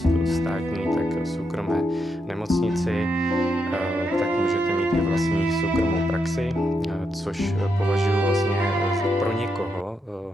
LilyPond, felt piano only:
\new Staff \with { instrumentName = "Felt piano" } { \time 3/4 \key e \phrygian \tempo 4 = 74 e4 <d' e' gis'>4 <d' e' gis'>4 | f4 <d' f' c''>4 <d' f' c''>4 | e4 e4 <d' e' gis'>4 | g4 <f' g' b'>4 <f' g' b'>4 | }